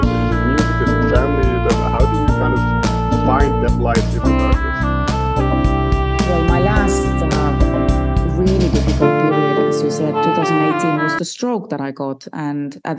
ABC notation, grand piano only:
X:1
M:4/4
L:1/16
Q:1/4=107
K:Bblyd
V:1 name="Grand piano"
[B,DA]4 z2 [B,DA] [B,DA]6 z3 | [B,Da]4 z2 [B,DA] [B,DA]6 z [CDE]2- | [CDE]4 z2 [CDG] [CDE]6 z3 | [CDFG]4 z2 [CDE] [CDE]6 z3 |
[A,DFA]3 z [A,DFA]6 z6 |]
V:2 name="Grand piano" clef=bass
B,,6 z8 z2 | B,,6 z8 C,2- | C,4 z8 z2 C,2- | C,4 z12 |
D,6 z8 z2 |]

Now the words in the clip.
Is, is it music? Is it family? How do you kind of find that light in the darkness? Well my last uh, really difficult period as you said 2018 was the stroke that i got and at